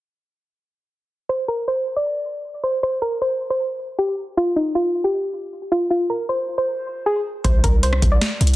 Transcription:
1.29 C5
1.48 A#4
1.68 C5
1.96 D5
2.64 C5
2.83 C5
3.02 A#4
3.22 C5
3.50 C5
3.98 G4
4.37 F4
4.56 D#4
4.75 F4
5.04 G4
5.72 F4
5.90 F4
6.10 A#4
6.29 C5
6.58 C5
7.06 G#4
7.44 C2 C5, kick, closed hi-hat
7.64 C2 A#4, kick, closed hi-hat
7.83 C5, closed hi-hat
7.93 cross-stick
8.02 C2, kick, closed hi-hat
8.12 D5
8.21 snare, closed hi-hat
8.41 C2, closed hi-hat
8.47 closed hi-hat

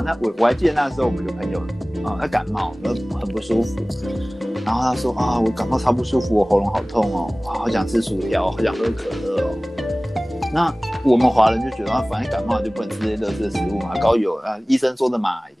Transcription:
Already playing: A1 G3 C4 D4 E4 B4
0.13 shaker
0.24 cross-stick, shaker
0.39 snare, shaker
0.50 A1, kick, clap, shaker
0.64 G1 G5, snare, shaker
0.76 B5, snare, open hi-hat, shaker
0.91 A1 A5, shaker
1.01 D2 F3 C4 D4 E4 A4, kick, shaker
1.17 shaker
1.28 cross-stick, shaker
1.41 C2 F3 C4 D4 E4 A4, cross-stick, shaker
1.55 kick, shaker
1.69 cross-stick, mid tom, shaker
1.81 D2, shaker
1.94 F3 C4 D4 E4 A4, shaker
2.07 kick, shaker
2.21 shaker
2.33 A1, shaker
2.47 mid tom, shaker
2.59 kick, clap, shaker
2.73 shaker
2.83 C2 G3 C4 D4 E4 B4, cross-stick, open hi-hat, shaker
2.99 shaker
3.11 C2, kick, shaker
3.25 shaker
3.37 cross-stick, shaker
3.50 B1 G3 C4 D4 E4 B4, cross-stick, shaker
3.63 kick, shaker
3.77 cross-stick, mid tom, shaker
3.89 C2, shaker
4.02 G3 C4 D4 E4 C5, shaker
4.15 kick, shaker
4.30 shaker
4.40 G3 C4 D4 D#4 B4, cross-stick, shaker
4.49 E4
4.56 cross-stick, snare, mid tom, shaker
4.67 kick, clap, shaker
4.82 shaker
4.92 C2 G3 C4 D4 E4 C5, snare, open hi-hat, shaker
5.08 shaker
5.18 D2 F3 C4 D4 E4 A4, kick, shaker
5.34 shaker
5.46 cross-stick, shaker
5.59 C2 F3 C4 D4 E4 B4, cross-stick, shaker
5.72 kick, shaker
5.86 cross-stick, mid tom, shaker
5.98 D2, shaker
6.11 F3 C4 D4 E4 C5, shaker
6.24 kick, shaker
6.39 shaker
6.50 C2, shaker
6.64 mid tom, shaker
6.76 kick, clap, shaker
6.91 shaker
7.01 A1 G3 C4 D4 E4 B4, cross-stick, open hi-hat, shaker
7.17 shaker
7.29 A1, kick, shaker
7.43 shaker
7.55 cross-stick, shaker
7.67 G1 G3 C4 D4 E4 A4, cross-stick, shaker
7.81 kick, shaker
7.95 cross-stick, shaker
8.07 A1, shaker
8.20 G3 C4 D4 E4 G4, shaker
8.33 kick, shaker
8.47 A1, shaker
8.58 C2 G3 C4 D4 E4 A4, cross-stick, shaker
8.74 snare, shaker
8.85 A1, kick, clap, shaker
8.99 snare, shaker
9.10 A1 G3 C4 D4 E4 B4, snare, open hi-hat, shaker
9.26 shaker
9.36 D2 F3 C4 D4 E4 A4 C5, kick, shaker
9.52 shaker
9.63 cross-stick, shaker
9.76 C2 F3 C4 D4 E4 B4 D5, cross-stick, shaker
9.90 kick, shaker
10.04 cross-stick, mid tom, shaker
10.16 D2 F5, shaker
10.28 E3 C4 D4 E4 A4, shaker
10.35 F3
10.42 G5, kick, shaker
10.56 shaker
10.68 A1, shaker
10.82 A5, mid tom, shaker
10.94 kick, clap, shaker
11.08 shaker
11.18 C2 G3 C4 D4 E4 B4 G5, cross-stick, open hi-hat, shaker
11.34 shaker
11.46 C2 G5, kick, shaker
11.60 shaker
11.72 cross-stick, shaker
11.85 B1 G3 C4 D4 E4 A4 E5, cross-stick, shaker
11.98 kick, shaker
12.13 cross-stick, mid tom, shaker
12.24 C2 D5, shaker
12.37 G3 C4 D4 E4 B4, shaker
12.50 C5, kick, shaker
12.65 shaker
12.75 G3 C4 D4 E4 D5, cross-stick, shaker
12.91 cross-stick, snare, mid tom, shaker
13.02 kick, clap, shaker
13.17 shaker
13.27 C2 G3 C4 D4 E4 B4, snare, open hi-hat, shaker
13.43 shaker
13.53 D2 F3 C4 D4 E4 A4 G5, kick, shaker
13.69 shaker
13.81 cross-stick, shaker
13.94 C2 E3 F3 C4 D4 C5 F5, cross-stick, shaker
14.07 kick, shaker

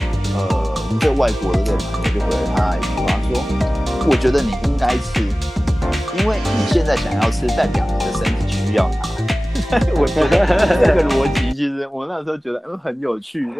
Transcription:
Already playing: F4 A#4 D5 A#5 D6
0.00 F3 G3 A#3 D4
0.13 G2, closed hi-hat, low conga, shaker
0.24 open hi-hat, ride, high conga, shaker
0.39 closed hi-hat, shaker
0.50 G3 A3 C4 E4 G4 C5 A5, kick, closed hi-hat, ride, shaker
0.65 closed hi-hat, shaker
0.76 A1, open hi-hat, ride, high woodblock, shaker
0.91 A2, closed hi-hat, shaker
1.01 G5, kick, clap, closed hi-hat, ride, shaker
1.16 A1, closed hi-hat
1.28 open hi-hat, ride, shaker
1.42 A1, closed hi-hat, shaker
1.54 E5, kick, closed hi-hat, ride, shaker
1.68 G3 A3 C4 E4, closed hi-hat, low conga, shaker
1.79 A1, open hi-hat, ride, shaker
1.94 closed hi-hat, high woodblock, shaker
2.05 kick, clap, closed hi-hat, ride, shaker
2.20 G3 A#3 C4 D#4, closed hi-hat, shaker
2.31 C2 D#4 A#4 D6, open hi-hat, ride, shaker
2.46 A#1, closed hi-hat, shaker
2.57 C2 G3 A#3 C4 D#4 D#5, kick, closed hi-hat, ride, shaker
2.72 closed hi-hat, shaker
2.83 A#1, clap, open hi-hat, ride, high woodblock, shaker
2.97 G1 G5, closed hi-hat, shaker
3.08 kick, clap, closed hi-hat, ride, shaker
3.23 C2, closed hi-hat
3.35 G5, open hi-hat, ride, shaker
3.49 C2, closed hi-hat, high conga, shaker
3.60 G3 A#3 C4 D#4 D#5, kick, closed hi-hat, ride, shaker
3.75 closed hi-hat
3.86 G3 A#3 C4 F4, open hi-hat, ride, shaker
4.01 C2, closed hi-hat, high woodblock, shaker
4.12 G3 A#3 C4 D#4, kick, clap, closed hi-hat, ride, shaker
4.27 D1, closed hi-hat, low conga, shaker
4.38 F4 C5 F5, open hi-hat, ride, high conga, shaker
4.53 F5, closed hi-hat, shaker
4.64 A3 C4 D4 A4, kick, closed hi-hat, ride, shaker
4.79 closed hi-hat, shaker
4.89 C2, clap, open hi-hat, ride, high woodblock, shaker
5.04 D1, closed hi-hat, shaker
5.15 kick, clap, closed hi-hat, ride, shaker
5.30 D2, closed hi-hat, shaker
5.42 open hi-hat, ride, shaker
5.56 D2, kick, closed hi-hat, high conga, shaker
5.67 kick, closed hi-hat, ride, reverse cymbal, shaker
5.82 A3 C4 D4 F4, closed hi-hat, low conga, shaker
5.93 clap, open hi-hat, ride, shaker
6.08 closed hi-hat, high woodblock, shaker
6.19 kick, clap, closed hi-hat, ride, shaker
6.34 A3 C4 D4 F4, closed hi-hat, shaker
6.45 G2 A3 C4 D4 G4, open hi-hat, ride, shaker
6.60 closed hi-hat, high conga, shaker
6.71 G1 F3 G3 D4 G4 A#4 D5 A#6, kick, closed hi-hat, ride, shaker
6.85 closed hi-hat, shaker
6.96 F1, clap, open hi-hat, ride, high woodblock, shaker
7.11 G2 F5, closed hi-hat, shaker
7.22 kick, clap, closed hi-hat, ride, shaker
7.37 G1, closed hi-hat
7.48 F5, open hi-hat, ride, shaker
7.63 G1, closed hi-hat, high conga, shaker
7.74 F3 G3 A#3 D4 G5, kick, closed hi-hat, ride, shaker
7.89 closed hi-hat
8.00 F3 G3 A#3 F4 G5, open hi-hat, ride, shaker
8.15 G1, closed hi-hat, high woodblock, shaker
8.26 F3 G3 A#3 D4, kick, clap, closed hi-hat, ride, shaker
8.41 G2, closed hi-hat, low conga, shaker
8.51 open hi-hat, ride, high conga, shaker
8.66 closed hi-hat, shaker
8.78 G3 A3 C4 E4 G4 C5 F#5 B5, kick, closed hi-hat, ride, shaker
8.92 closed hi-hat, shaker
9.04 A1, open hi-hat, ride, high woodblock, shaker
9.18 A2, closed hi-hat, shaker
9.29 E5, kick, clap, closed hi-hat, ride, shaker
9.44 A1, closed hi-hat
9.55 open hi-hat, ride, shaker
9.70 A1, closed hi-hat, shaker
9.81 C5, kick, closed hi-hat, ride, shaker
9.96 G3 A3 C4 E4, closed hi-hat, low conga, shaker
10.07 A1, open hi-hat, ride, shaker
10.22 closed hi-hat, high woodblock, shaker
10.32 kick, clap, closed hi-hat, ride, shaker
10.47 G3 A#3 C4 D#4, closed hi-hat, shaker
10.59 C2 D#4 A#4 D6, open hi-hat, ride, shaker
10.73 A#1, closed hi-hat, shaker
10.84 C2 G3 A#3 C4 D#4 D#5, kick, closed hi-hat, ride, shaker
10.99 closed hi-hat, shaker
11.10 A#1, clap, open hi-hat, ride, high woodblock, shaker
11.25 G1 G5, closed hi-hat, shaker
11.36 kick, clap, closed hi-hat, ride, shaker

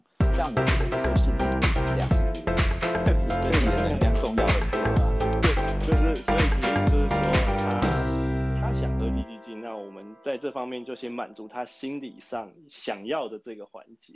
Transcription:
0.20 C2 C3 E4 G4 A#4 C5 E5, kick, closed hi-hat
0.33 snare
0.44 closed hi-hat, open hi-hat
0.57 C2 C3 E4 G4 A#4 C5 E5, cross-stick, closed hi-hat
0.67 kick, snare, clap, closed hi-hat
0.81 cross-stick
0.92 C3 E4 G4 A#4 C5 E5, closed hi-hat, open hi-hat
1.04 C2, cross-stick, closed hi-hat
1.16 kick, closed hi-hat
1.39 C2 C3 E4 G4 A#4 C5 G5, closed hi-hat, open hi-hat
1.52 closed hi-hat
1.63 kick, snare, clap, closed hi-hat
1.76 C2 C3 E4 G4 A#4 C5 G5
1.87 closed hi-hat, open hi-hat
2.00 snare, closed hi-hat
2.11 F1 F3 E4 F4 A4 C5 E5, kick, closed hi-hat
2.35 closed hi-hat, open hi-hat
2.47 F1 F3 E4 F4 A4 C5 E5, cross-stick, closed hi-hat
2.58 kick, snare, clap, closed hi-hat
2.71 cross-stick
2.82 F3 E4 F4 A4 C5 E5, clap, closed hi-hat, open hi-hat
2.95 F1, cross-stick, closed hi-hat
3.06 kick, closed hi-hat
3.19 closed hi-hat
3.30 F1 F3 E4 F4 A4 C5 F5, closed hi-hat, open hi-hat
3.42 snare, closed hi-hat
3.53 kick, snare, clap, closed hi-hat
3.66 F1 F3 E4 F4 A4 C5 F5, closed hi-hat
3.78 closed hi-hat, open hi-hat
3.90 closed hi-hat
4.01 A1 A3 E4 G4 A4 C5 E5, kick, closed hi-hat
4.14 snare
4.25 closed hi-hat, open hi-hat
4.38 A1 A3 E4 G4 A4 C5 E5, cross-stick, closed hi-hat
4.48 kick, snare, clap, closed hi-hat
4.62 cross-stick
4.73 A3 E4 G4 A4 C5 E5, closed hi-hat, open hi-hat
4.85 A1, cross-stick, closed hi-hat
4.96 kick, closed hi-hat
5.20 A1 A3 E4 G4 A4 C5 G5, closed hi-hat, open hi-hat
5.33 closed hi-hat
5.44 kick, snare, clap, closed hi-hat
5.57 G1 E4 G4 A4 C5 G5
5.68 closed hi-hat, open hi-hat
5.80 snare, closed hi-hat
5.92 G1 G3 F4 G4 A#4 D5 F5, kick, closed hi-hat
6.15 closed hi-hat, open hi-hat
6.28 G1 G3 F4 G4 A#4 D5 F5, cross-stick, closed hi-hat
6.39 kick, snare, clap, closed hi-hat
6.52 cross-stick
6.63 G3 F4 G4 A#4 D5 F5, clap, closed hi-hat, open hi-hat
6.76 G1, cross-stick, closed hi-hat
6.87 kick, closed hi-hat
6.99 closed hi-hat
7.10 D1 G3 F4 G4 A#4 D5 F5, closed hi-hat, open hi-hat
7.23 snare, closed hi-hat
7.34 kick, snare, clap, closed hi-hat
7.47 G2 G3 F4 G4 A#4 D5 G5, closed hi-hat
7.58 closed hi-hat, open hi-hat
7.71 closed hi-hat
7.82 C2 E4 G4 A#4 C5 E5, snare, floor tom, crash

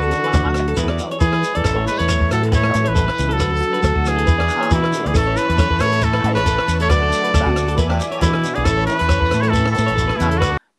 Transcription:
Already playing: D2 D3 F#4
0.03 A4
0.11 D4, closed hi-hat, shekere
0.24 B4, closed hi-hat
0.33 D2 D4 D5, kick, cross-stick, closed hi-hat, shekere
0.45 D2 F#4, kick
0.54 F#3 D4, cross-stick, closed hi-hat, shekere
0.67 A4, closed hi-hat
0.76 E2 E3 B4, kick, closed hi-hat, shekere
0.88 D5, cross-stick
0.99 E4, closed hi-hat, shekere
1.11 C#5, closed hi-hat
1.20 E3 E4 G#4 B4, kick, closed hi-hat, shekere
1.25 E3
1.33 B4, cross-stick
1.42 G#3 E4, closed hi-hat, shekere
1.55 E2 E3 A4 D5, closed hi-hat
1.64 A1 A2 A4, kick, cross-stick, closed hi-hat, shekere
1.76 C#5
1.86 E4 B4, closed hi-hat, shekere
1.90 G#3
1.98 E2 A3 B4 C#5, closed hi-hat
2.09 B4 C#5, kick, cross-stick, closed hi-hat, shekere
2.20 E2, muted clean electric guitar stroke, kick
2.31 A2 E3 F#3 E4 A4, cross-stick, closed hi-hat, shekere
2.43 A4, closed hi-hat
2.52 A3 B4 C#5, kick, closed hi-hat, shekere
2.64 muted clean electric guitar stroke, cross-stick
2.74 A2 E4, closed hi-hat, shekere
2.85 A1 B4 C#5, closed hi-hat
2.91 E3 A4
2.96 E3, kick, closed hi-hat, shekere
3.07 B4, cross-stick
3.18 C#2 C#4, closed hi-hat, shekere
3.29 A4, closed hi-hat
3.33 F#3
3.40 D2 D3 B4, kick, cross-stick, closed hi-hat, shekere
3.52 A4
3.61 F#4, closed hi-hat
3.73 B4, closed hi-hat
3.82 D2 F#4 A4, kick, cross-stick, closed hi-hat, shekere
3.95 D2 F#4, kick
4.05 E3 F#3 F#4 G#4, cross-stick, closed hi-hat, shekere
4.16 A4, closed hi-hat
4.25 E2 E3 B3 D4 B4, kick, closed hi-hat, shekere
4.38 D5, cross-stick
4.49 D4, closed hi-hat, shekere
4.61 C#5, closed hi-hat
4.70 B2 E3 D4 E4 B4, kick, closed hi-hat, shekere
4.82 B4, cross-stick
4.91 B3 D4, closed hi-hat, shekere
5.04 D2 E3 G#4 D5, closed hi-hat
5.13 A1 A2 E3 C#4 E4 A4 A5 C#6, kick, cross-stick, closed hi-hat, shekere
5.17 A4 B5
5.27 C#5
5.35 E3 E4 B4, closed hi-hat, shekere
5.49 E2 B4, closed hi-hat
5.58 A4 C#5, kick, cross-stick, closed hi-hat, shekere
5.70 E2 B4, kick
5.79 A2 E3 A3 E4 C#5, cross-stick, closed hi-hat, shekere
5.92 A4, closed hi-hat
6.01 E3 E4 A4 B4, kick, closed hi-hat, shekere
6.13 B4, cross-stick
6.23 A2 C#4, closed hi-hat
6.35 A1 E3 E4 B4 C#5, closed hi-hat
6.44 A2 A4, kick, closed hi-hat, shekere
6.58 B4, cross-stick
6.66 E2 C#4, closed hi-hat, shekere
6.80 A3 A4 C#5, closed hi-hat
6.88 D2 D3 F#3 A3 D4 F#4 B4 D5 F#5 D6, kick, cross-stick, closed hi-hat, shekere
6.93 A3
7.02 A4
7.09 D4, closed hi-hat, shekere
7.24 B4, closed hi-hat
7.31 D2 F#4, kick, cross-stick, closed hi-hat
7.35 A4, shekere
7.46 D2 F#4, kick
7.54 F#3 D4, cross-stick, closed hi-hat, shekere
7.68 A4, closed hi-hat
7.77 E2 E3 B4 E5 G#5, kick, closed hi-hat, shekere
7.89 D5, cross-stick
7.99 F#4, closed hi-hat, shekere
8.10 C#5, muted nylon-string guitar stroke, closed hi-hat
8.21 B2 E3 D4 E4 B4, kick, closed hi-hat, shekere
8.33 B4, cross-stick
8.43 B3 D4, closed hi-hat, shekere
8.55 B1 E3 G#4 D5, closed hi-hat
8.64 A1 A2 E3 C#4 A4 A5 B5 C#6, kick, cross-stick, closed hi-hat, shekere
8.69 E4
8.77 C#5
8.86 E3 E4 B4, closed hi-hat, shekere
8.99 E2 B4, closed hi-hat
9.09 A4 C#5, kick, cross-stick, closed hi-hat, shekere
9.21 E2 B4, kick
9.31 A2 E3 E4, cross-stick, closed hi-hat, shekere
9.41 A3 A4 C#5, closed hi-hat
9.49 E3 A4 B4
9.53 C#4, kick, closed hi-hat, shekere
9.66 E4, cross-stick
9.71 E3 A4, closed hi-hat
9.77 A2 E4, shekere
9.86 A1 C#5, closed hi-hat
9.96 A4, kick, closed hi-hat, shekere
10.00 B2
10.08 B4, cross-stick
10.16 E2 C#3 E4, closed hi-hat
10.21 C#3, shekere
10.31 A4, closed hi-hat
10.38 D3 F#4 B4
10.42 D2 D3 F#5 A5 D6, kick, cross-stick, closed hi-hat, shekere
10.53 muted clean electric guitar stroke

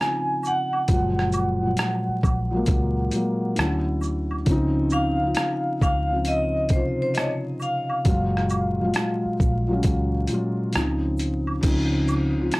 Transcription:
Already playing: C#3 F3 C4 D#4 F4 G#5
0.01 cross-stick, shaker
0.43 high woodblock, shaker
0.45 F#5, shaker
0.73 high woodblock
0.88 F#1 A#2 F#3 G#3, kick, closed hi-hat, shaker
0.93 F3
1.19 cross-stick
1.32 high woodblock, shaker
1.62 A#2 F#3 G#3
1.67 F3
1.77 cross-stick, closed hi-hat, shaker
2.09 muted fingered electric bass stroke
2.23 A#1, kick, high woodblock, shaker
2.51 A#2 F#3 G#3
2.56 A#3
2.66 C#2, kick, closed hi-hat, shaker
3.11 A#2 F#3 G#3, closed hi-hat, shaker
3.16 A#3
3.55 D2 D3 F#3 C#4, cross-stick, closed hi-hat
3.59 E4, shaker
4.01 high woodblock, shaker
4.03 shaker
4.31 high woodblock
4.46 C#2 C#3 F3 C4, kick, closed hi-hat, shaker
4.51 D#4
4.90 high woodblock, shaker
4.92 F5, shaker
5.21 C#3 F3 C4
5.26 F4
5.35 cross-stick, closed hi-hat, shaker
5.81 C#2 F5, kick, high woodblock, shaker
6.09 C#3 F3 C4
6.14 F4
6.25 D#5, closed hi-hat, shaker
6.69 C#3, kick, closed hi-hat, shaker
6.72 C3 F3 C5, shaker
6.76 F4
7.02 C5
7.14 C#5 D#5, cross-stick, closed hi-hat, shaker
7.60 high woodblock, shaker
7.62 F5, shaker
7.90 high woodblock
8.04 F#1 A#2 F#3 G#3, kick, closed hi-hat, shaker
8.09 F4
8.37 cross-stick
8.49 high woodblock, shaker
8.79 A#2 F#3 G#3
8.84 F4
8.94 cross-stick, closed hi-hat, shaker
9.26 muted fingered electric bass stroke
9.40 A#1, kick, shaker
9.68 A#2 F#3 G#3
9.73 C#4
9.83 C#2, kick, closed hi-hat, shaker
10.27 A#2, closed hi-hat, shaker
10.30 F#3 G#3, shaker
10.34 F4
10.72 C#2 C#3 F3 C4, cross-stick, closed hi-hat
10.76 D#4, shaker
11.17 closed hi-hat, shaker
11.19 shaker
11.47 high woodblock
11.61 C#2 C#3 F3 C4, kick, closed hi-hat, crash, shaker
11.66 D#4
12.08 high woodblock, shaker
12.36 C#3 F3 C4
12.42 F4
12.52 cross-stick, closed hi-hat, shaker

